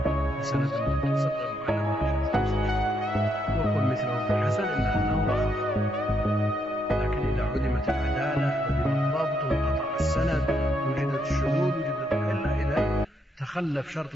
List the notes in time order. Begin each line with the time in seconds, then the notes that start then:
Already playing: E4 G#4 C#5 D#5
0.04 C#2 C#3 E4 G#4 C#5 D#5
0.54 C#3
0.71 D#5
0.87 C#2
1.03 C#3
1.68 G#2 E4 G#4 C#5 D#5 A#5
1.85 G#5
2.01 C#2 D#5
2.33 G#1 G#2 F#4 G#4 B4 F#5
2.68 F#5
3.01 E5
3.15 G#2
3.48 G#1
3.64 G#2 D#5
3.98 D#5
4.29 G#2 F#4 G#4 B4 D#5
4.63 F#5
4.78 G#1
4.94 F#1 G#2
5.11 G1
5.27 G#1 F#4 G#4 B4 D#5
5.75 G#2 C#5
5.93 D#5
6.09 G#1
6.25 G#2
6.89 G#1 F#4 G#4 B4 D#5
7.23 G#1
7.55 C2
7.87 C#2 C#3 E4 G#4 C#5 E5 F#5
8.21 E5
8.36 C#3
8.69 C#2
8.85 C#3 D#5
9.18 D#5
9.50 C#2 E4 G#4 C#5 D#5
9.83 C#5
10.00 D#2
10.16 B1
10.32 C2
10.48 C#2 C#3 E4 G#4 C#5 D#5
10.97 C#3
11.13 D#5
11.30 C#2
11.46 C#3
12.11 G#2 E4 G#4 C#5 D#5
12.45 C#2
12.76 G#1 G#2 F#4 G#4 B4 D#5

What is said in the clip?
بسند متصل غير معلل ولا شاذ خمسة شروط. وقل مثله في الحسن إلا أنه أخف. ضبط لكن إذا عدمت العدالة عدم الضابط انقطع السند وجدت الشذوذ وجدت العلة إذا تخلف شرط